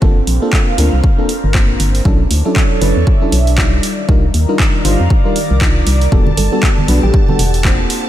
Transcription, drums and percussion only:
0, 0, Header, 1, 2, 480
1, 0, Start_track
1, 0, Tempo, 508475
1, 18, Time_signature, 4, 2, 24, 8
1, 7636, End_track
2, 0, Start_track
2, 0, Title_t, "Drums"
2, 18, Note_on_c, 9, 36, 114
2, 112, Note_off_c, 9, 36, 0
2, 258, Note_on_c, 9, 46, 98
2, 352, Note_off_c, 9, 46, 0
2, 498, Note_on_c, 9, 36, 97
2, 501, Note_on_c, 9, 39, 110
2, 592, Note_off_c, 9, 36, 0
2, 595, Note_off_c, 9, 39, 0
2, 738, Note_on_c, 9, 46, 97
2, 832, Note_off_c, 9, 46, 0
2, 978, Note_on_c, 9, 36, 111
2, 1072, Note_off_c, 9, 36, 0
2, 1218, Note_on_c, 9, 46, 101
2, 1312, Note_off_c, 9, 46, 0
2, 1457, Note_on_c, 9, 36, 100
2, 1461, Note_on_c, 9, 39, 110
2, 1552, Note_off_c, 9, 36, 0
2, 1555, Note_off_c, 9, 39, 0
2, 1698, Note_on_c, 9, 46, 98
2, 1792, Note_off_c, 9, 46, 0
2, 1839, Note_on_c, 9, 46, 55
2, 1933, Note_off_c, 9, 46, 0
2, 1937, Note_on_c, 9, 36, 110
2, 2032, Note_off_c, 9, 36, 0
2, 2177, Note_on_c, 9, 46, 97
2, 2272, Note_off_c, 9, 46, 0
2, 2417, Note_on_c, 9, 36, 99
2, 2420, Note_on_c, 9, 39, 110
2, 2512, Note_off_c, 9, 36, 0
2, 2515, Note_off_c, 9, 39, 0
2, 2657, Note_on_c, 9, 46, 98
2, 2752, Note_off_c, 9, 46, 0
2, 2897, Note_on_c, 9, 36, 109
2, 2992, Note_off_c, 9, 36, 0
2, 3138, Note_on_c, 9, 46, 100
2, 3232, Note_off_c, 9, 46, 0
2, 3278, Note_on_c, 9, 46, 56
2, 3372, Note_off_c, 9, 46, 0
2, 3377, Note_on_c, 9, 36, 98
2, 3381, Note_on_c, 9, 39, 114
2, 3472, Note_off_c, 9, 36, 0
2, 3475, Note_off_c, 9, 39, 0
2, 3618, Note_on_c, 9, 46, 96
2, 3712, Note_off_c, 9, 46, 0
2, 3857, Note_on_c, 9, 36, 111
2, 3952, Note_off_c, 9, 36, 0
2, 4098, Note_on_c, 9, 46, 92
2, 4192, Note_off_c, 9, 46, 0
2, 4337, Note_on_c, 9, 36, 101
2, 4341, Note_on_c, 9, 39, 118
2, 4432, Note_off_c, 9, 36, 0
2, 4435, Note_off_c, 9, 39, 0
2, 4578, Note_on_c, 9, 46, 97
2, 4672, Note_off_c, 9, 46, 0
2, 4817, Note_on_c, 9, 36, 106
2, 4912, Note_off_c, 9, 36, 0
2, 5058, Note_on_c, 9, 46, 99
2, 5152, Note_off_c, 9, 46, 0
2, 5297, Note_on_c, 9, 36, 101
2, 5301, Note_on_c, 9, 39, 120
2, 5392, Note_off_c, 9, 36, 0
2, 5395, Note_off_c, 9, 39, 0
2, 5537, Note_on_c, 9, 46, 95
2, 5632, Note_off_c, 9, 46, 0
2, 5678, Note_on_c, 9, 46, 52
2, 5773, Note_off_c, 9, 46, 0
2, 5777, Note_on_c, 9, 36, 115
2, 5872, Note_off_c, 9, 36, 0
2, 5914, Note_on_c, 9, 64, 73
2, 6008, Note_off_c, 9, 64, 0
2, 6017, Note_on_c, 9, 46, 101
2, 6029, Note_on_c, 9, 63, 79
2, 6112, Note_off_c, 9, 46, 0
2, 6123, Note_off_c, 9, 63, 0
2, 6257, Note_on_c, 9, 36, 100
2, 6260, Note_on_c, 9, 39, 117
2, 6352, Note_off_c, 9, 36, 0
2, 6355, Note_off_c, 9, 39, 0
2, 6401, Note_on_c, 9, 64, 80
2, 6496, Note_off_c, 9, 64, 0
2, 6497, Note_on_c, 9, 46, 100
2, 6592, Note_off_c, 9, 46, 0
2, 6641, Note_on_c, 9, 63, 68
2, 6735, Note_off_c, 9, 63, 0
2, 6737, Note_on_c, 9, 36, 116
2, 6832, Note_off_c, 9, 36, 0
2, 6875, Note_on_c, 9, 64, 86
2, 6970, Note_off_c, 9, 64, 0
2, 6978, Note_on_c, 9, 46, 105
2, 7072, Note_off_c, 9, 46, 0
2, 7118, Note_on_c, 9, 46, 59
2, 7213, Note_off_c, 9, 46, 0
2, 7217, Note_on_c, 9, 36, 107
2, 7220, Note_on_c, 9, 39, 120
2, 7312, Note_off_c, 9, 36, 0
2, 7315, Note_off_c, 9, 39, 0
2, 7457, Note_on_c, 9, 46, 100
2, 7552, Note_off_c, 9, 46, 0
2, 7636, End_track
0, 0, End_of_file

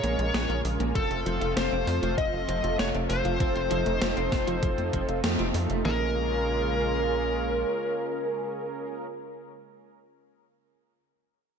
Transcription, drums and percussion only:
0, 0, Header, 1, 2, 480
1, 0, Start_track
1, 0, Key_signature, -5, "minor"
1, 0, Tempo, 612245
1, 749, Time_signature, 4, 2, 24, 8
1, 9082, End_track
2, 0, Start_track
2, 0, Title_t, "Drums"
2, 28, Note_on_c, 9, 42, 74
2, 106, Note_off_c, 9, 42, 0
2, 149, Note_on_c, 9, 42, 52
2, 228, Note_off_c, 9, 42, 0
2, 269, Note_on_c, 9, 38, 118
2, 269, Note_on_c, 9, 42, 77
2, 348, Note_off_c, 9, 38, 0
2, 348, Note_off_c, 9, 42, 0
2, 389, Note_on_c, 9, 42, 35
2, 467, Note_off_c, 9, 42, 0
2, 509, Note_on_c, 9, 46, 79
2, 587, Note_off_c, 9, 46, 0
2, 628, Note_on_c, 9, 42, 52
2, 706, Note_off_c, 9, 42, 0
2, 748, Note_on_c, 9, 36, 111
2, 748, Note_on_c, 9, 42, 81
2, 826, Note_off_c, 9, 42, 0
2, 827, Note_off_c, 9, 36, 0
2, 869, Note_on_c, 9, 42, 35
2, 947, Note_off_c, 9, 42, 0
2, 990, Note_on_c, 9, 42, 76
2, 1068, Note_off_c, 9, 42, 0
2, 1109, Note_on_c, 9, 42, 55
2, 1187, Note_off_c, 9, 42, 0
2, 1230, Note_on_c, 9, 38, 115
2, 1230, Note_on_c, 9, 42, 76
2, 1308, Note_off_c, 9, 38, 0
2, 1308, Note_off_c, 9, 42, 0
2, 1470, Note_on_c, 9, 46, 80
2, 1548, Note_off_c, 9, 46, 0
2, 1590, Note_on_c, 9, 42, 52
2, 1669, Note_off_c, 9, 42, 0
2, 1708, Note_on_c, 9, 36, 113
2, 1709, Note_on_c, 9, 42, 79
2, 1787, Note_off_c, 9, 36, 0
2, 1788, Note_off_c, 9, 42, 0
2, 1949, Note_on_c, 9, 42, 76
2, 2028, Note_off_c, 9, 42, 0
2, 2069, Note_on_c, 9, 42, 53
2, 2147, Note_off_c, 9, 42, 0
2, 2190, Note_on_c, 9, 38, 116
2, 2190, Note_on_c, 9, 42, 80
2, 2268, Note_off_c, 9, 38, 0
2, 2268, Note_off_c, 9, 42, 0
2, 2309, Note_on_c, 9, 42, 35
2, 2387, Note_off_c, 9, 42, 0
2, 2428, Note_on_c, 9, 46, 82
2, 2506, Note_off_c, 9, 46, 0
2, 2548, Note_on_c, 9, 42, 53
2, 2626, Note_off_c, 9, 42, 0
2, 2668, Note_on_c, 9, 36, 117
2, 2668, Note_on_c, 9, 42, 82
2, 2746, Note_off_c, 9, 42, 0
2, 2747, Note_off_c, 9, 36, 0
2, 2788, Note_on_c, 9, 42, 37
2, 2866, Note_off_c, 9, 42, 0
2, 2907, Note_on_c, 9, 42, 81
2, 2985, Note_off_c, 9, 42, 0
2, 3027, Note_on_c, 9, 42, 57
2, 3105, Note_off_c, 9, 42, 0
2, 3148, Note_on_c, 9, 38, 114
2, 3148, Note_on_c, 9, 42, 82
2, 3227, Note_off_c, 9, 38, 0
2, 3227, Note_off_c, 9, 42, 0
2, 3268, Note_on_c, 9, 42, 38
2, 3347, Note_off_c, 9, 42, 0
2, 3388, Note_on_c, 9, 36, 102
2, 3388, Note_on_c, 9, 38, 62
2, 3388, Note_on_c, 9, 46, 85
2, 3467, Note_off_c, 9, 36, 0
2, 3467, Note_off_c, 9, 38, 0
2, 3467, Note_off_c, 9, 46, 0
2, 3508, Note_on_c, 9, 42, 55
2, 3586, Note_off_c, 9, 42, 0
2, 3627, Note_on_c, 9, 42, 84
2, 3628, Note_on_c, 9, 36, 116
2, 3706, Note_off_c, 9, 36, 0
2, 3706, Note_off_c, 9, 42, 0
2, 3748, Note_on_c, 9, 42, 38
2, 3827, Note_off_c, 9, 42, 0
2, 3868, Note_on_c, 9, 36, 59
2, 3868, Note_on_c, 9, 42, 81
2, 3946, Note_off_c, 9, 36, 0
2, 3946, Note_off_c, 9, 42, 0
2, 3987, Note_on_c, 9, 42, 56
2, 4066, Note_off_c, 9, 42, 0
2, 4107, Note_on_c, 9, 38, 119
2, 4107, Note_on_c, 9, 42, 81
2, 4185, Note_off_c, 9, 38, 0
2, 4185, Note_off_c, 9, 42, 0
2, 4227, Note_on_c, 9, 42, 38
2, 4305, Note_off_c, 9, 42, 0
2, 4346, Note_on_c, 9, 46, 84
2, 4424, Note_off_c, 9, 46, 0
2, 4466, Note_on_c, 9, 42, 56
2, 4545, Note_off_c, 9, 42, 0
2, 4588, Note_on_c, 9, 38, 108
2, 4666, Note_off_c, 9, 38, 0
2, 9082, End_track
0, 0, End_of_file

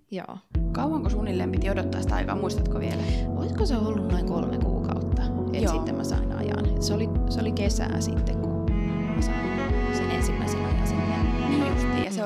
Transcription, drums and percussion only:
0, 0, Header, 1, 2, 480
1, 0, Start_track
1, 0, Key_signature, 3, "minor"
1, 0, Tempo, 508475
1, 518, Time_signature, 4, 2, 24, 8
1, 11366, End_track
2, 0, Start_track
2, 0, Title_t, "Drums"
2, 518, Note_on_c, 9, 36, 91
2, 612, Note_off_c, 9, 36, 0
2, 998, Note_on_c, 9, 36, 86
2, 1092, Note_off_c, 9, 36, 0
2, 1478, Note_on_c, 9, 36, 85
2, 1572, Note_off_c, 9, 36, 0
2, 1958, Note_on_c, 9, 36, 93
2, 1959, Note_on_c, 9, 37, 61
2, 2052, Note_off_c, 9, 36, 0
2, 2054, Note_off_c, 9, 37, 0
2, 2436, Note_on_c, 9, 36, 96
2, 2530, Note_off_c, 9, 36, 0
2, 2916, Note_on_c, 9, 36, 96
2, 3010, Note_off_c, 9, 36, 0
2, 3396, Note_on_c, 9, 36, 93
2, 3490, Note_off_c, 9, 36, 0
2, 3868, Note_on_c, 9, 37, 64
2, 3876, Note_on_c, 9, 36, 94
2, 3962, Note_off_c, 9, 37, 0
2, 3970, Note_off_c, 9, 36, 0
2, 4355, Note_on_c, 9, 36, 97
2, 4449, Note_off_c, 9, 36, 0
2, 4835, Note_on_c, 9, 36, 103
2, 4929, Note_off_c, 9, 36, 0
2, 5314, Note_on_c, 9, 36, 89
2, 5408, Note_off_c, 9, 36, 0
2, 5793, Note_on_c, 9, 37, 59
2, 5794, Note_on_c, 9, 36, 92
2, 5888, Note_off_c, 9, 36, 0
2, 5888, Note_off_c, 9, 37, 0
2, 6274, Note_on_c, 9, 36, 98
2, 6368, Note_off_c, 9, 36, 0
2, 6753, Note_on_c, 9, 36, 103
2, 6847, Note_off_c, 9, 36, 0
2, 7232, Note_on_c, 9, 36, 99
2, 7327, Note_off_c, 9, 36, 0
2, 7713, Note_on_c, 9, 36, 95
2, 7714, Note_on_c, 9, 37, 56
2, 7807, Note_off_c, 9, 36, 0
2, 7809, Note_off_c, 9, 37, 0
2, 8192, Note_on_c, 9, 36, 92
2, 8286, Note_off_c, 9, 36, 0
2, 8673, Note_on_c, 9, 36, 92
2, 8767, Note_off_c, 9, 36, 0
2, 9153, Note_on_c, 9, 36, 96
2, 9248, Note_off_c, 9, 36, 0
2, 9633, Note_on_c, 9, 36, 93
2, 9636, Note_on_c, 9, 37, 57
2, 9728, Note_off_c, 9, 36, 0
2, 9730, Note_off_c, 9, 37, 0
2, 10114, Note_on_c, 9, 36, 94
2, 10209, Note_off_c, 9, 36, 0
2, 10594, Note_on_c, 9, 36, 98
2, 10688, Note_off_c, 9, 36, 0
2, 11074, Note_on_c, 9, 36, 92
2, 11169, Note_off_c, 9, 36, 0
2, 11366, End_track
0, 0, End_of_file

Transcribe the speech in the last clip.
Joo. Kauanko suunnilleen piti odottaa sitä aikaa, muistatko vielä? Olisiko se ollut noin kolme kuukautta, että sitten mä sain ajan. Et se, oli, se oli kesää sitten, kun mä sain sen ensimmäisen ajan sinne. Niin justiin, ja se mm.